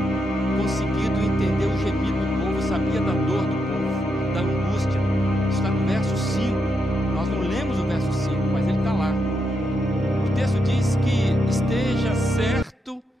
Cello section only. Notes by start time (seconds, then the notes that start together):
Already playing: C3 G3 C4 D#4
8.70 C2
9.90 D#3
9.98 A#3
11.88 A#4